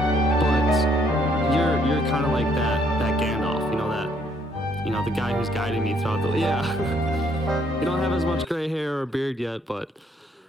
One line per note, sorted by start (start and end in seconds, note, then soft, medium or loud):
0.00 1.06 D2 medium
0.00 1.04 D3 medium
0.00 1.11 D3 medium
0.00 1.10 F#3 medium
0.00 1.09 A3 medium
0.00 1.09 D4 medium
0.00 2.22 D4 medium
0.00 1.09 F#4 medium
0.00 1.03 G4 medium
0.00 1.07 A4 medium
0.00 1.08 A4 medium
0.00 1.10 D5 medium
0.00 0.14 F#5 loud
0.00 0.15 F#5 medium
0.13 0.33 G5 loud
0.13 0.33 G5 medium
0.31 0.71 D4 medium
0.31 0.69 A5 loud
0.31 0.70 A5 loud
0.68 1.12 D4 medium
0.68 1.08 D#5 medium
0.68 1.07 D#5 medium
0.72 1.12 F#4 medium
1.07 2.22 D#2 medium
1.07 2.25 D#3 medium
1.07 1.94 G3 medium
1.07 2.22 G3 medium
1.07 2.19 G4 medium
1.07 1.93 G4 medium
1.07 2.19 C5 medium
1.07 1.94 C5 medium
1.07 1.84 F5 medium
1.07 1.84 F5 loud
1.11 2.21 C4 medium
1.11 3.34 G4 medium
1.47 1.84 C4 soft
1.82 2.26 C4 soft
1.82 3.00 G4 medium
1.82 2.20 G5 medium
1.82 2.21 G5 medium
2.21 3.35 D2 medium
2.21 3.35 D3 medium
2.21 3.37 D3 medium
2.21 3.39 G3 medium
2.21 4.21 A3 medium
2.21 3.35 D4 medium
2.21 3.37 A4 medium
2.21 3.33 A4 medium
2.21 3.37 D5 medium
2.21 3.33 D5 medium
2.21 4.10 A5 medium
2.62 2.99 D4 soft
3.00 3.77 D4 soft
3.00 3.41 G4 soft
3.37 4.31 D2 soft
3.37 4.32 D2 medium
3.37 4.57 D3 medium
3.37 4.33 F#3 soft
3.37 4.21 F#3 medium
3.37 4.31 D4 soft
3.37 3.73 F#4 medium
3.37 4.22 F#4 soft
3.37 4.19 A4 soft
3.37 4.19 D5 soft
3.78 4.15 D4 soft
3.78 4.16 A4 medium
4.15 6.41 D4 soft
4.15 4.53 D#4 soft
4.15 4.58 A4 soft
4.53 5.55 G1 medium
4.53 5.54 G2 medium
4.53 6.80 G2 medium
4.53 6.73 A#3 medium
4.53 8.45 G4 medium
4.53 4.89 G5 medium
4.53 4.93 G5 medium
4.90 6.03 D3 soft
4.90 8.45 G3 soft
4.90 6.03 D4 soft
4.90 5.09 A#5 medium
4.90 5.11 A#5 medium
4.94 6.04 G4 soft
4.94 6.04 A#4 soft
5.10 5.29 G5 medium
5.10 5.31 G5 medium
5.29 5.43 G3 medium
5.29 6.06 A#4 soft
5.29 5.44 A#4 soft
5.29 5.43 D5 medium
5.29 5.67 F5 medium
5.29 5.70 F5 medium
5.68 6.65 G1 medium
5.68 6.64 G2 medium
5.68 7.46 G4 medium
5.68 6.05 G5 medium
5.68 6.06 G5 medium
6.05 6.76 D3 soft
6.05 6.76 D4 soft
6.05 6.76 G4 medium
6.05 6.76 A#4 soft
6.05 6.80 A#4 soft
6.05 6.44 A5 medium
6.05 6.41 A5 medium
6.40 6.54 G3 medium
6.40 6.80 D4 medium
6.40 6.54 A#4 medium
6.40 6.54 D5 medium
6.40 6.76 G5 medium
6.40 6.77 G5 medium
6.77 7.70 D#2 medium
6.77 7.71 D#2 medium
6.77 8.45 D#3 medium
6.77 7.11 G3 soft
6.77 7.12 C4 soft
6.77 8.45 C4 medium
6.77 7.11 G4 soft
6.77 7.11 C5 soft
6.77 7.49 F5 medium
6.77 7.48 F5 medium
7.12 8.16 G3 medium
7.12 8.16 C4 medium
7.12 8.45 C4 soft
7.12 8.16 G4 medium
7.12 8.16 C5 medium
7.47 7.59 G3 medium
7.47 8.19 G4 medium
7.47 7.60 C5 medium
7.47 8.45 D#5 medium
7.47 7.60 D#5 medium
7.83 8.45 D#2 medium
7.83 8.45 C5 medium
8.17 8.45 G3 medium
8.17 8.45 C4 medium
8.17 8.45 G4 medium
8.17 8.45 G4 soft
8.17 8.45 C5 medium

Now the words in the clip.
but you're you're kind of like that that Gandalf, you know that, you know the guy who's guiding me throughout the yeah. you don't have as much gray hair or beard yet, but